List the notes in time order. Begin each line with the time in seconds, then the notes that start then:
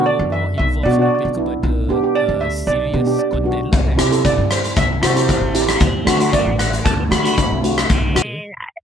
Already playing: B2 B3 D4 F#4
0.06 D5
0.19 F#2
0.32 E5
0.58 B1 E5
0.83 B2 B3 D4 F#4 D5
0.92 D5
0.98 B3 D4 F#4
1.02 D5
1.09 D5
1.15 D5
1.23 B1 D5
1.36 B3 D4 E4
1.63 B1
1.89 B2 B3 D4 G4
2.01 B3 D4 G4
2.15 D5
2.29 D2
2.41 E5
2.67 B1 D5
2.92 B2 B3 D4 G4
3.06 B3 D4 G4
3.19 D5
3.33 B1
3.44 B3 D4 F#4
3.73 C2, kick, closed hi-hat
3.97 C3 C4 E4 G4, cross-stick, closed hi-hat
4.10 C4 E4 A4, closed hi-hat
4.25 D5, kick, closed hi-hat
4.38 G2
4.51 C5, cross-stick, closed hi-hat
4.64 closed hi-hat
4.76 C2 E5, kick, closed hi-hat
5.01 C3 C4 E4 F#4 C5, cross-stick, closed hi-hat
5.12 C4 E4 C5
5.16 G4, closed hi-hat
5.20 C5
5.27 C5, kick, closed hi-hat
5.34 C5
5.41 A1 C5
5.53 C4 E4 G4, closed hi-hat
5.69 cross-stick, closed hi-hat
5.80 D2, kick, closed hi-hat
6.04 D3 A3 D4 F#4, cross-stick, closed hi-hat
6.18 A3 D4 F#4, closed hi-hat
6.33 D5, kick, closed hi-hat
6.46 A1
6.59 F#5, cross-stick, closed hi-hat
6.73 closed hi-hat
6.85 D2 A5, kick, closed hi-hat
7.09 D3 A3 D4 F#4 B5, cross-stick, closed hi-hat
7.18 B5
7.23 A3 D4 F#4 B5, closed hi-hat
7.34 B5, kick
7.38 B5, closed hi-hat
7.47 C2 B5
7.61 A3 D4 F#4, closed hi-hat
7.78 cross-stick, closed hi-hat
7.90 B1, kick, closed hi-hat
8.14 B2 B3 D4 F#4, cross-stick, closed hi-hat